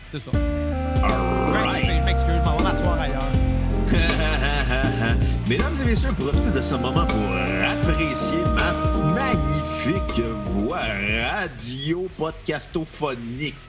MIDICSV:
0, 0, Header, 1, 5, 480
1, 0, Start_track
1, 0, Key_signature, -3, "major"
1, 0, Tempo, 750000
1, 216, Time_signature, 4, 2, 24, 8
1, 8488, End_track
2, 0, Start_track
2, 0, Title_t, "Tenor saxophone"
2, 0, Program_c, 0, 66
2, 221, Note_on_c, 0, 62, 105
2, 462, Note_on_c, 0, 60, 107
2, 472, Note_off_c, 0, 62, 0
2, 1188, Note_on_c, 0, 58, 93
2, 1198, Note_off_c, 0, 60, 0
2, 1672, Note_on_c, 0, 62, 91
2, 1682, Note_off_c, 0, 58, 0
2, 1911, Note_on_c, 0, 60, 77
2, 1921, Note_off_c, 0, 62, 0
2, 2383, Note_off_c, 0, 60, 0
2, 4064, Note_on_c, 0, 62, 87
2, 4305, Note_on_c, 0, 60, 93
2, 4314, Note_off_c, 0, 62, 0
2, 4780, Note_on_c, 0, 62, 98
2, 4790, Note_off_c, 0, 60, 0
2, 5023, Note_on_c, 0, 63, 115
2, 5033, Note_off_c, 0, 62, 0
2, 7419, Note_off_c, 0, 63, 0
2, 8488, End_track
3, 0, Start_track
3, 0, Title_t, "Upright piano"
3, 0, Program_c, 1, 0
3, 929, Note_on_c, 1, 58, 72
3, 935, Note_on_c, 1, 62, 61
3, 938, Note_on_c, 1, 63, 66
3, 944, Note_on_c, 1, 67, 74
3, 1122, Note_off_c, 1, 58, 0
3, 1125, Note_off_c, 1, 62, 0
3, 1127, Note_off_c, 1, 63, 0
3, 1130, Note_off_c, 1, 67, 0
3, 1652, Note_on_c, 1, 58, 66
3, 1657, Note_on_c, 1, 62, 64
3, 1662, Note_on_c, 1, 63, 61
3, 1664, Note_on_c, 1, 67, 80
3, 1844, Note_off_c, 1, 58, 0
3, 1846, Note_off_c, 1, 62, 0
3, 1849, Note_off_c, 1, 63, 0
3, 1850, Note_off_c, 1, 67, 0
3, 2370, Note_on_c, 1, 56, 64
3, 2373, Note_on_c, 1, 60, 60
3, 2378, Note_on_c, 1, 63, 55
3, 2382, Note_on_c, 1, 67, 69
3, 2675, Note_off_c, 1, 56, 0
3, 2677, Note_off_c, 1, 60, 0
3, 2680, Note_off_c, 1, 63, 0
3, 2681, Note_off_c, 1, 67, 0
3, 3088, Note_on_c, 1, 56, 69
3, 3095, Note_on_c, 1, 60, 63
3, 3098, Note_on_c, 1, 62, 65
3, 3103, Note_on_c, 1, 67, 73
3, 3395, Note_off_c, 1, 56, 0
3, 3398, Note_off_c, 1, 60, 0
3, 3399, Note_off_c, 1, 62, 0
3, 3402, Note_off_c, 1, 67, 0
3, 4047, Note_on_c, 1, 55, 59
3, 4051, Note_on_c, 1, 58, 54
3, 4055, Note_on_c, 1, 62, 56
3, 4059, Note_on_c, 1, 65, 69
3, 4738, Note_off_c, 1, 55, 0
3, 4740, Note_off_c, 1, 58, 0
3, 4742, Note_off_c, 1, 62, 0
3, 4744, Note_off_c, 1, 65, 0
3, 5249, Note_on_c, 1, 55, 61
3, 5254, Note_on_c, 1, 58, 54
3, 5258, Note_on_c, 1, 74, 58
3, 5262, Note_on_c, 1, 65, 60
3, 5714, Note_off_c, 1, 55, 0
3, 5721, Note_off_c, 1, 58, 0
3, 5724, Note_on_c, 1, 55, 86
3, 5730, Note_on_c, 1, 58, 77
3, 5732, Note_on_c, 1, 63, 77
3, 5737, Note_on_c, 1, 67, 86
3, 5943, Note_off_c, 1, 74, 0
3, 5945, Note_off_c, 1, 65, 0
3, 6095, Note_off_c, 1, 55, 0
3, 6098, Note_off_c, 1, 58, 0
3, 6099, Note_off_c, 1, 63, 0
3, 6102, Note_off_c, 1, 67, 0
3, 6688, Note_on_c, 1, 55, 67
3, 6692, Note_on_c, 1, 58, 68
3, 6698, Note_on_c, 1, 74, 67
3, 6700, Note_on_c, 1, 65, 88
3, 7057, Note_off_c, 1, 55, 0
3, 7059, Note_off_c, 1, 58, 0
3, 7062, Note_off_c, 1, 74, 0
3, 7063, Note_off_c, 1, 65, 0
3, 8488, End_track
4, 0, Start_track
4, 0, Title_t, "Upright bass"
4, 0, Program_c, 2, 32
4, 213, Note_on_c, 2, 39, 94
4, 670, Note_off_c, 2, 39, 0
4, 694, Note_on_c, 2, 34, 77
4, 1151, Note_off_c, 2, 34, 0
4, 1172, Note_on_c, 2, 36, 91
4, 1630, Note_off_c, 2, 36, 0
4, 1656, Note_on_c, 2, 28, 90
4, 2112, Note_off_c, 2, 28, 0
4, 2136, Note_on_c, 2, 29, 99
4, 2592, Note_off_c, 2, 29, 0
4, 2615, Note_on_c, 2, 32, 74
4, 3071, Note_off_c, 2, 32, 0
4, 3095, Note_on_c, 2, 34, 104
4, 3551, Note_off_c, 2, 34, 0
4, 3576, Note_on_c, 2, 38, 85
4, 4032, Note_off_c, 2, 38, 0
4, 4053, Note_on_c, 2, 39, 104
4, 4510, Note_off_c, 2, 39, 0
4, 4535, Note_on_c, 2, 34, 87
4, 4991, Note_off_c, 2, 34, 0
4, 5011, Note_on_c, 2, 38, 81
4, 5469, Note_off_c, 2, 38, 0
4, 5494, Note_on_c, 2, 38, 76
4, 5951, Note_off_c, 2, 38, 0
4, 5974, Note_on_c, 2, 39, 98
4, 6431, Note_off_c, 2, 39, 0
4, 6455, Note_on_c, 2, 36, 72
4, 6911, Note_off_c, 2, 36, 0
4, 6930, Note_on_c, 2, 34, 80
4, 7389, Note_off_c, 2, 34, 0
4, 7410, Note_on_c, 2, 38, 88
4, 7869, Note_off_c, 2, 38, 0
4, 8488, End_track
5, 0, Start_track
5, 0, Title_t, "Drums"
5, 214, Note_on_c, 9, 36, 108
5, 214, Note_on_c, 9, 51, 73
5, 278, Note_off_c, 9, 36, 0
5, 278, Note_off_c, 9, 51, 0
5, 614, Note_on_c, 9, 36, 82
5, 615, Note_on_c, 9, 51, 59
5, 678, Note_off_c, 9, 36, 0
5, 679, Note_off_c, 9, 51, 0
5, 694, Note_on_c, 9, 44, 52
5, 694, Note_on_c, 9, 51, 69
5, 699, Note_on_c, 9, 37, 120
5, 758, Note_off_c, 9, 44, 0
5, 758, Note_off_c, 9, 51, 0
5, 763, Note_off_c, 9, 37, 0
5, 942, Note_on_c, 9, 37, 32
5, 1006, Note_off_c, 9, 37, 0
5, 1088, Note_on_c, 9, 51, 51
5, 1152, Note_off_c, 9, 51, 0
5, 1172, Note_on_c, 9, 36, 85
5, 1174, Note_on_c, 9, 51, 62
5, 1236, Note_off_c, 9, 36, 0
5, 1238, Note_off_c, 9, 51, 0
5, 1572, Note_on_c, 9, 36, 93
5, 1574, Note_on_c, 9, 51, 52
5, 1636, Note_off_c, 9, 36, 0
5, 1638, Note_off_c, 9, 51, 0
5, 1655, Note_on_c, 9, 44, 45
5, 1655, Note_on_c, 9, 51, 67
5, 1658, Note_on_c, 9, 37, 108
5, 1719, Note_off_c, 9, 44, 0
5, 1719, Note_off_c, 9, 51, 0
5, 1722, Note_off_c, 9, 37, 0
5, 1822, Note_on_c, 9, 36, 70
5, 1886, Note_off_c, 9, 36, 0
5, 2051, Note_on_c, 9, 51, 58
5, 2115, Note_off_c, 9, 51, 0
5, 2136, Note_on_c, 9, 36, 115
5, 2137, Note_on_c, 9, 51, 72
5, 2200, Note_off_c, 9, 36, 0
5, 2201, Note_off_c, 9, 51, 0
5, 2535, Note_on_c, 9, 36, 76
5, 2538, Note_on_c, 9, 51, 63
5, 2599, Note_off_c, 9, 36, 0
5, 2602, Note_off_c, 9, 51, 0
5, 2616, Note_on_c, 9, 44, 51
5, 2616, Note_on_c, 9, 51, 75
5, 2621, Note_on_c, 9, 37, 122
5, 2680, Note_off_c, 9, 44, 0
5, 2680, Note_off_c, 9, 51, 0
5, 2685, Note_off_c, 9, 37, 0
5, 3009, Note_on_c, 9, 51, 52
5, 3073, Note_off_c, 9, 51, 0
5, 3095, Note_on_c, 9, 51, 66
5, 3159, Note_off_c, 9, 51, 0
5, 3258, Note_on_c, 9, 36, 81
5, 3322, Note_off_c, 9, 36, 0
5, 3339, Note_on_c, 9, 36, 80
5, 3403, Note_off_c, 9, 36, 0
5, 3496, Note_on_c, 9, 51, 50
5, 3560, Note_off_c, 9, 51, 0
5, 3578, Note_on_c, 9, 44, 51
5, 3578, Note_on_c, 9, 51, 68
5, 3581, Note_on_c, 9, 37, 108
5, 3642, Note_off_c, 9, 44, 0
5, 3642, Note_off_c, 9, 51, 0
5, 3645, Note_off_c, 9, 37, 0
5, 3742, Note_on_c, 9, 36, 79
5, 3806, Note_off_c, 9, 36, 0
5, 3819, Note_on_c, 9, 36, 92
5, 3883, Note_off_c, 9, 36, 0
5, 3971, Note_on_c, 9, 51, 56
5, 4035, Note_off_c, 9, 51, 0
5, 4055, Note_on_c, 9, 36, 101
5, 4056, Note_on_c, 9, 51, 71
5, 4119, Note_off_c, 9, 36, 0
5, 4120, Note_off_c, 9, 51, 0
5, 4454, Note_on_c, 9, 36, 87
5, 4456, Note_on_c, 9, 51, 55
5, 4518, Note_off_c, 9, 36, 0
5, 4520, Note_off_c, 9, 51, 0
5, 4535, Note_on_c, 9, 44, 54
5, 4535, Note_on_c, 9, 51, 66
5, 4540, Note_on_c, 9, 37, 110
5, 4599, Note_off_c, 9, 44, 0
5, 4599, Note_off_c, 9, 51, 0
5, 4604, Note_off_c, 9, 37, 0
5, 4781, Note_on_c, 9, 37, 33
5, 4845, Note_off_c, 9, 37, 0
5, 4927, Note_on_c, 9, 51, 62
5, 4991, Note_off_c, 9, 51, 0
5, 5011, Note_on_c, 9, 36, 81
5, 5011, Note_on_c, 9, 51, 69
5, 5075, Note_off_c, 9, 36, 0
5, 5075, Note_off_c, 9, 51, 0
5, 5411, Note_on_c, 9, 36, 89
5, 5412, Note_on_c, 9, 51, 54
5, 5475, Note_off_c, 9, 36, 0
5, 5476, Note_off_c, 9, 51, 0
5, 5495, Note_on_c, 9, 44, 48
5, 5495, Note_on_c, 9, 51, 70
5, 5498, Note_on_c, 9, 37, 104
5, 5559, Note_off_c, 9, 44, 0
5, 5559, Note_off_c, 9, 51, 0
5, 5562, Note_off_c, 9, 37, 0
5, 5661, Note_on_c, 9, 36, 74
5, 5725, Note_off_c, 9, 36, 0
5, 5890, Note_on_c, 9, 51, 61
5, 5954, Note_off_c, 9, 51, 0
5, 5974, Note_on_c, 9, 36, 109
5, 5975, Note_on_c, 9, 51, 70
5, 6038, Note_off_c, 9, 36, 0
5, 6039, Note_off_c, 9, 51, 0
5, 6373, Note_on_c, 9, 36, 77
5, 6374, Note_on_c, 9, 51, 59
5, 6437, Note_off_c, 9, 36, 0
5, 6438, Note_off_c, 9, 51, 0
5, 6454, Note_on_c, 9, 44, 52
5, 6454, Note_on_c, 9, 51, 71
5, 6459, Note_on_c, 9, 37, 112
5, 6518, Note_off_c, 9, 44, 0
5, 6518, Note_off_c, 9, 51, 0
5, 6523, Note_off_c, 9, 37, 0
5, 6697, Note_on_c, 9, 36, 76
5, 6761, Note_off_c, 9, 36, 0
5, 6847, Note_on_c, 9, 51, 53
5, 6911, Note_off_c, 9, 51, 0
5, 6934, Note_on_c, 9, 51, 67
5, 6998, Note_off_c, 9, 51, 0
5, 7096, Note_on_c, 9, 36, 81
5, 7160, Note_off_c, 9, 36, 0
5, 7178, Note_on_c, 9, 36, 88
5, 7242, Note_off_c, 9, 36, 0
5, 7334, Note_on_c, 9, 51, 54
5, 7398, Note_off_c, 9, 51, 0
5, 7414, Note_on_c, 9, 44, 48
5, 7414, Note_on_c, 9, 51, 69
5, 7417, Note_on_c, 9, 37, 109
5, 7478, Note_off_c, 9, 44, 0
5, 7478, Note_off_c, 9, 51, 0
5, 7481, Note_off_c, 9, 37, 0
5, 7580, Note_on_c, 9, 36, 86
5, 7644, Note_off_c, 9, 36, 0
5, 7809, Note_on_c, 9, 51, 55
5, 7873, Note_off_c, 9, 51, 0
5, 8488, End_track
0, 0, End_of_file